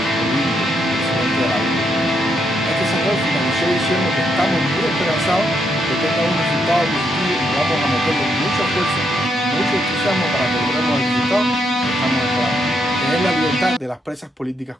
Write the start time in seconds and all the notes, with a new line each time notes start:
0.04 E3 A3 C4
0.34 E3 A3 C4
0.64 E3 A3 C4
0.92 E3 A3 C4
1.21 E3 A3 C4
1.49 E3 A3 C4
1.78 E3 A3 C4
2.08 E3 A3 C4
2.36 E3 A3 C4
2.64 E3 A3 C4
2.93 E3 A3 C4
3.23 E3 A3 C4
3.52 E3 A3 C4
3.82 E3 A3 C4
4.10 E3 A3 C4
4.37 E3 A3 C4
4.65 E3 A3 D4
4.94 E3 A3 D4
5.23 E3 A3 D4
5.52 E3 A3 D4
5.79 E3 A3 D4
6.08 E3 A3 D4
6.37 E3 A3 D4
6.66 E3 A3 D4
6.95 B3 D4 G4
7.24 B3 D4 G4
7.53 B3 D4 G4
7.82 B3 D4 G4
8.11 B3 D4 G4
8.39 B3 D4 G4
8.67 B3 D4 G4
8.95 B3 D4 G4
9.24 B3
9.52 D4
9.81 B3
10.09 D4
10.38 B3
10.66 B3
10.95 B3
11.24 B3
11.54 B3
11.83 D4
12.10 B3
12.39 D4
12.68 B3
12.96 B3
13.25 B3
13.53 B3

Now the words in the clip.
Oviglio, el presidente de la UPLA. Este señor finalizó diciendo que estamos muy esperanzados que tenga un resultado positivo y vamos a meterle mucha fuerza y mucho entusiasmo para que logremos el resultado que estamos esperando, que es la libertad de las presas políticas